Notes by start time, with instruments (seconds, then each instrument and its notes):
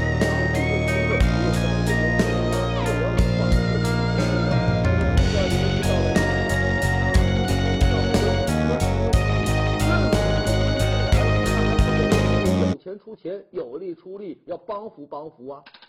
Already playing: picked electric bass D#1, clean electric guitar D#2 F#3 D#4, analog synth pad C#4 F#4 D#5, vibraphone A#4, lead electric guitar A#5
0.21 clean electric guitar D#3, vibraphone C#5, lead electric guitar A#5, snare, closed hi-hat
0.54 clean electric guitar F#3, vibraphone D#5, lead electric guitar C#6, closed hi-hat
0.88 clean electric guitar D#4, vibraphone C#5, closed hi-hat
1.20 picked electric bass A#1, clean electric guitar A#2, analog synth pad A#3 F4, lead electric guitar F5, kick, closed hi-hat
1.53 lead electric guitar G#5, closed hi-hat
1.86 clean electric guitar A#3, vibraphone D#5, lead electric guitar A#5, closed hi-hat
2.19 clean electric guitar F3, lead electric guitar D#5, snare, closed hi-hat
2.52 clean electric guitar A#3, vibraphone C#5, closed hi-hat
2.86 clean electric guitar F4, closed hi-hat
3.18 picked electric bass A#1, clean electric guitar A#2, analog synth pad D#4, vibraphone C5, lead electric guitar F5, kick, closed hi-hat
3.52 vibraphone A#4, kick, closed hi-hat
3.84 clean electric guitar A#3, closed hi-hat
4.18 clean electric guitar F3, vibraphone C#5, snare
4.51 clean electric guitar A#3, vibraphone D#5, high tom
4.68 mid tom
4.84 clean electric guitar F4, vibraphone C#5, mid tom
5.01 floor tom
5.17 picked electric bass F#1, clean electric guitar F#2, analog synth pad A#3 F#4 F#5, lead electric guitar F#5, kick, crash
5.26 lead electric guitar F#5
5.33 lead electric guitar F#5
5.40 lead electric guitar F#5
5.47 picked electric bass F#1, lead electric guitar F#5, closed hi-hat
5.51 clean electric guitar C#3, lead electric guitar F#5
5.63 lead electric guitar F#5
5.71 lead electric guitar F#5
5.77 lead electric guitar F#5
5.83 picked electric bass F#1, clean electric guitar F#3, vibraphone D#5, lead electric guitar G#5, closed hi-hat
6.15 picked electric bass F#1, clean electric guitar A#3, lead electric guitar A#5, snare, closed hi-hat
6.23 lead electric guitar A#5
6.31 lead electric guitar A#5
6.39 lead electric guitar A#5
6.47 picked electric bass F#1, clean electric guitar C#4, vibraphone C#5, lead electric guitar A#5, closed hi-hat
6.54 lead electric guitar A#5
6.63 lead electric guitar A#5
6.70 lead electric guitar A#5
6.79 picked electric bass F#1, lead electric guitar A#5, closed hi-hat
6.83 clean electric guitar F#3, lead electric guitar A#5
6.95 lead electric guitar A#5
7.03 lead electric guitar A#5
7.10 lead electric guitar A#5
7.14 picked electric bass F#1, clean electric guitar F#2, vibraphone C5, lead electric guitar F#5, kick, closed hi-hat
7.22 lead electric guitar F#5
7.29 lead electric guitar F#5
7.37 lead electric guitar F#5
7.45 clean electric guitar C#3, lead electric guitar F#5, closed hi-hat
7.49 picked electric bass F#1, vibraphone A#4, lead electric guitar F#5
7.59 lead electric guitar F#5
7.67 lead electric guitar F#5
7.74 lead electric guitar F#5
7.81 picked electric bass F#1, clean electric guitar F#3, lead electric guitar F#5, kick, closed hi-hat
7.91 lead electric guitar F#5
7.97 lead electric guitar F#5
8.05 lead electric guitar F#5
8.11 picked electric bass F#1, clean electric guitar A#3, vibraphone C#5, lead electric guitar F#5, snare, closed hi-hat
8.20 lead electric guitar F#5
8.27 lead electric guitar F#5
8.35 lead electric guitar F#5
8.47 picked electric bass D#2, clean electric guitar C#4, vibraphone D#5, closed hi-hat
8.80 picked electric bass F#1, clean electric guitar F#3, vibraphone C#5, closed hi-hat
9.13 picked electric bass G#1, clean electric guitar G#2, analog synth pad G#3 D#5, lead electric guitar D#5, kick, closed hi-hat
9.21 lead electric guitar D#5
9.30 lead electric guitar D#5
9.37 lead electric guitar D#5
9.44 picked electric bass G#1, lead electric guitar D#5, closed hi-hat
9.48 clean electric guitar D#3, lead electric guitar D#5
9.60 lead electric guitar D#5
9.67 lead electric guitar D#5
9.74 lead electric guitar D#5
9.80 picked electric bass G#1, clean electric guitar D#3, vibraphone D#5, lead electric guitar F5, closed hi-hat
10.13 picked electric bass G#1, clean electric guitar G#3, lead electric guitar F#5, snare, closed hi-hat
10.22 lead electric guitar F#5
10.31 lead electric guitar F#5
10.37 lead electric guitar F#5
10.45 picked electric bass G#1, vibraphone C#5, lead electric guitar F#5, closed hi-hat
10.54 lead electric guitar F#5
10.62 lead electric guitar F#5
10.68 lead electric guitar F#5
10.77 picked electric bass G#1, clean electric guitar D#3, lead electric guitar F#5, closed hi-hat
10.84 lead electric guitar F#5
10.93 lead electric guitar F#5
11.00 lead electric guitar F#5
11.08 lead electric guitar F#5
11.12 picked electric bass G#1, clean electric guitar G#2, vibraphone C5, lead electric guitar D#5, kick, closed hi-hat
11.21 lead electric guitar D#5
11.30 lead electric guitar D#5
11.36 lead electric guitar D#5
11.44 picked electric bass G#1, clean electric guitar D#3, vibraphone A#4, lead electric guitar D#5, closed hi-hat
11.52 lead electric guitar D#5
11.58 lead electric guitar D#5
11.66 lead electric guitar D#5
11.73 lead electric guitar D#5
11.79 picked electric bass G#1, clean electric guitar D#3, lead electric guitar D#5, kick, closed hi-hat
11.89 lead electric guitar D#5
11.97 lead electric guitar D#5
12.04 lead electric guitar D#5
12.11 picked electric bass G#1, clean electric guitar G#3, vibraphone C5, lead electric guitar D#5, snare, closed hi-hat
12.19 lead electric guitar D#5
12.26 lead electric guitar D#5
12.34 lead electric guitar D#5
12.44 picked electric bass F#2, vibraphone C#5, closed hi-hat